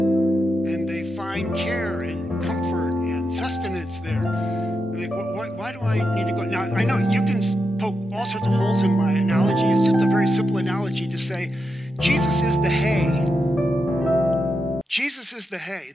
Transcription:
0.00 1.47 G2 soft
0.00 1.50 A#3 soft
0.00 1.42 C4 soft
0.00 1.54 E4 soft
0.00 3.68 C5 medium
0.00 1.56 E5 medium
1.34 2.29 F2 soft
1.39 2.34 A3 soft
1.43 2.38 C4 soft
1.48 2.43 F4 soft
1.52 4.27 D5 medium
2.30 4.18 F2 soft
2.35 4.09 A3 soft
2.39 4.14 C4 soft
2.44 4.20 F4 soft
2.49 6.39 A5 medium
3.38 4.86 G5 medium
4.06 5.80 A2 soft
4.10 5.85 A3 soft
4.15 5.89 C4 soft
4.21 5.94 F4 soft
4.25 5.98 F5 medium
5.11 9.01 D5 medium
5.81 6.82 A2 soft
5.86 6.85 A3 soft
5.90 6.87 C4 soft
5.95 6.89 F4 soft
6.00 6.92 F5 medium
6.71 8.40 A#2 medium
6.75 8.46 G3 soft
6.80 8.50 A#3 soft
6.84 8.55 D4 soft
6.89 9.93 G5 medium
8.18 8.91 A5 loud
8.42 9.43 A#2 medium
8.47 9.34 G3 soft
8.52 9.39 A#3 soft
8.56 9.50 D4 soft
8.60 12.22 A#5 medium
9.30 12.12 C3 medium
9.35 12.15 G3 soft
9.40 12.17 A#3 soft
9.44 12.19 E4 soft
9.49 10.25 A5 medium
9.94 12.21 G5 medium
11.98 13.04 D2 medium
12.04 12.94 F3 medium
12.08 14.05 A3 medium
12.13 13.04 F4 soft
12.13 14.10 A5 loud
12.90 13.86 C2 medium
12.96 14.03 F3 soft
13.00 13.95 C4 soft
13.05 14.08 F4 soft
13.57 14.40 D5 medium
13.87 14.81 C2 medium
13.92 14.81 C3 soft
13.97 14.81 C4 soft
14.01 14.81 G4 soft
14.06 14.81 E5 medium

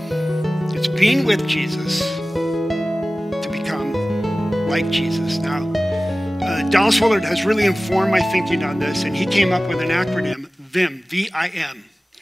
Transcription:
0.00 0.11 G#3 soft
0.00 0.11 E4 soft
0.00 0.12 G#4 soft
0.11 1.97 D#3 medium
0.11 0.42 B4 medium
0.29 0.60 F#4 soft
0.44 0.76 F#3 soft
0.44 0.75 A4 medium
0.61 0.92 F#4 soft
0.77 1.07 F#3 soft
0.77 1.06 B4 medium
0.93 1.06 F#4 soft
1.07 1.54 F#3 soft
1.07 1.37 F#4 medium
1.25 2.01 D#4 soft
1.38 1.71 F#4 soft
1.38 1.83 A4 medium
1.56 1.84 F#3 soft
1.72 2.02 F#4 soft
1.85 2.01 F#3 soft
1.85 2.01 B4 medium
2.01 3.90 E3 medium
2.01 2.33 C#5 medium
2.18 2.52 G#4 soft
2.36 2.85 E4 soft
2.36 2.68 B4 medium
2.54 3.01 G#4 soft
2.70 3.17 G#3 soft
2.70 3.31 E5 medium
2.86 3.32 E4 soft
3.03 3.78 G#4 soft
3.18 3.49 G#3 soft
3.32 3.64 E4 soft
3.32 3.90 C#5 medium
3.50 3.94 G#3 soft
3.66 3.94 E4 soft
3.79 3.94 G#4 soft
3.94 5.73 G#2 medium
3.94 4.22 B4 medium
4.10 4.37 G#3 soft
4.24 4.51 E3 soft
4.24 4.52 A4 medium
4.38 4.81 G#3 soft
4.52 4.96 E3 medium
4.52 4.81 B4 medium
4.67 5.12 E4 medium
4.82 5.27 G#3 soft
4.98 5.75 E3 soft
5.13 5.42 E4 soft
5.28 5.58 G#3 soft
5.43 5.75 E4 soft
5.59 5.75 G#3 soft
5.75 7.59 F#2 medium
5.75 6.07 D#5 medium
5.92 6.25 A4 medium
6.09 6.56 C#4 medium
6.09 6.41 C#5 medium
6.26 6.72 A4 soft
6.42 6.85 A3 medium
6.42 7.01 F#5 medium
6.57 7.00 C#4 medium
6.73 7.47 A4 medium
6.87 7.17 A3 medium
7.02 7.32 C#4 soft
7.02 7.60 E5 medium
7.18 7.61 A3 soft
7.33 7.63 C#4 medium
7.48 7.63 A4 medium
7.62 9.38 A2 medium
7.62 7.91 F#5 medium
7.78 8.04 F#3 soft
7.92 8.19 A3 soft
7.92 8.20 E5 medium
8.06 8.49 F#3 soft
8.21 8.50 A3 medium
8.21 8.50 A5 loud
8.35 8.65 C#4 medium
8.50 8.95 F#3 medium
8.50 8.80 F#4 medium
8.65 9.42 A3 medium
8.81 9.10 C#4 soft
8.81 9.25 A4 medium
8.96 9.25 F#3 soft
9.11 9.43 C#4 medium
9.26 9.42 F#3 soft
9.26 9.42 B4 medium
9.42 10.33 B2 medium
9.42 9.73 C#5 medium
9.59 9.88 F#4 medium
9.74 10.22 D#4 medium
9.74 10.05 B4 medium
9.90 10.33 F#4 soft
10.07 10.33 F#3 soft
10.07 10.33 D#5 medium
10.24 10.33 D#4 medium

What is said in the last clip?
it's being with Jesus to become like Jesus. Now, uh, Dallas Willard has really informed my thinking on this, and he came up with an acronym, VIM, V I M.